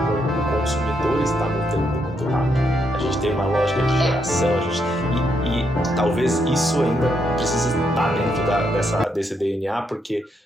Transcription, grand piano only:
0.06 B1
0.12 C2
0.19 C#2 F3
0.24 D2 D3 C4 D4 A4
0.97 A1 A2 F3 C4 D4 A4
1.75 D2 D3 F3 C4 D4 A4
2.06 A1
2.13 A#1
2.19 B1
2.23 C2 C3 E3 C4 D4
2.27 G4
2.99 G1 G2 E3 C4 D4
3.03 G4
3.76 C2 C3 E3 C4 D4 G4
4.25 F2 F3 C4 D4
4.29 A4
5.00 C2 C3 F3 C4 D4
5.04 A4
5.75 F2 F3 C4 D4 A4
6.23 E2 E3 B3 D4 G#4
6.97 B1 B2 E3 B3 D4
7.02 G#4
7.74 E2 E3 B3 D4 G#4
8.05 F#1
8.12 G1
8.19 G#1
8.23 A1 A2 F3 A3 D4
8.27 A4
8.99 A1 A2 F3 A3 D4 A4

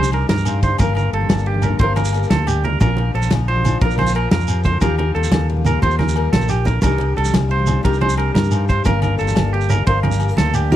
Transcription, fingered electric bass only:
Already playing: C2
0.30 G2
0.80 G1
1.13 G1
1.30 G1
1.80 G1
2.31 D2
2.81 A#1
3.14 A#1
3.32 A#1
3.82 A#1
4.32 F2
4.82 D#2
5.15 D#2
5.32 D#2
5.83 D#2
6.33 A#1
6.84 C2
7.18 C2
7.34 C2
7.86 C2
8.36 G2
8.87 G1
9.21 G1
9.38 G1
9.87 G1
10.39 D2

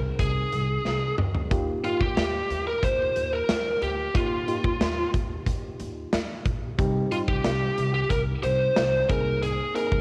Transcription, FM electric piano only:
Already playing: C4 D#4 G#4 A#4
1.50 A#3 D#4 F4 G4
1.83 A#3 D#4 F4 G4
4.14 A#3 D#4 F4 G4
4.47 A#3 D#4 F4 G4
6.78 G3 C4 D#4 G4
7.11 G3 C4 D#4 G4
9.09 A#3 C4 D#4 G#4
9.74 A#3 C4 D#4 G#4

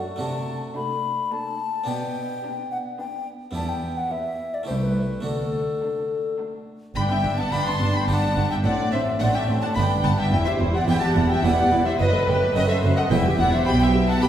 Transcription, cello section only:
0.20 C3
1.88 B2
3.56 E2
4.68 C2
5.25 D2
6.96 G2
7.24 G2
7.52 G2
7.79 G2
8.07 G2
8.36 G2
8.64 A2
8.92 A2
9.20 A2
9.48 A2
9.76 G2
10.04 G2
10.32 E2
10.60 E2
10.88 E2
11.16 E2
11.44 E2
11.72 E2
12.00 F#2
12.28 F#2
12.55 F#2
12.83 F#2
13.11 E2
13.39 E2
13.67 B2
14.23 B2

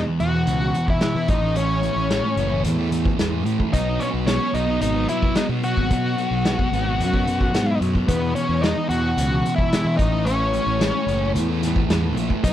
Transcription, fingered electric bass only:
0.20 E2
0.47 C#2
1.15 E3
1.29 A1
1.96 A1
2.37 F#1
2.63 E2
3.18 E2
3.45 A2
3.73 B1
4.14 B1
4.54 B1
4.81 G#1
5.49 B2
5.77 G#1
5.91 B2
6.31 B1
6.72 G#1
6.99 F#2
7.53 G#2
7.81 F#2
8.08 E2
8.49 E2
8.90 E2
9.17 C#2
9.85 E3
9.99 A1
10.66 A1
11.06 F#1
11.34 E2
11.89 E2
12.16 A#1
12.44 B1

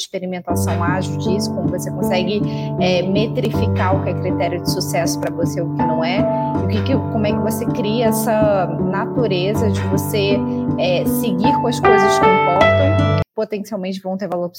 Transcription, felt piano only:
0.50 G2
0.87 D3
1.25 A3
1.64 D3
2.02 A3
2.40 D3
2.78 F#3
3.16 D3
3.54 G2
3.92 D3
4.30 D4
4.67 D3
5.05 D4
5.43 D3
5.79 B3 A5
6.17 D3 E5
6.55 G2
6.93 D3
7.29 A3
7.67 D3
8.05 A3
8.41 D3
8.79 F#3
9.16 D3
9.55 G2
9.93 D3
10.30 B3
10.68 D3
11.06 B3
11.44 D3 A5
11.83 G3 F#5
12.02 E5
12.21 D3 D5
12.60 G2
12.98 D3

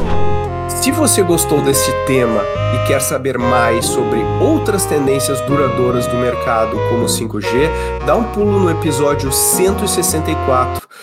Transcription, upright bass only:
0.04 F1
0.88 G#1
1.30 C2
1.72 F1
2.55 G#1
2.97 F#1
3.39 F1
3.95 G#1
4.09 C2
4.23 G#1
4.91 A1
5.06 G#1
5.48 F#1
5.89 D#2
6.73 G#1
7.57 B1
8.41 G#1
8.98 A#1
9.11 G1
9.25 D#2
9.67 E2
10.09 F2

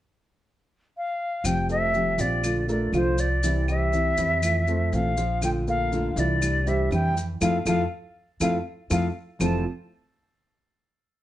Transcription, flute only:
0.97 F5
1.46 G5
1.71 E5
2.20 D5
2.70 D5
2.95 C5
3.20 D5
3.69 E5
4.95 F5
5.44 G5
5.69 F5
6.19 D5
6.68 E5
6.93 G5
7.42 F5
7.68 F5
8.42 F5
8.92 F5
9.42 A5

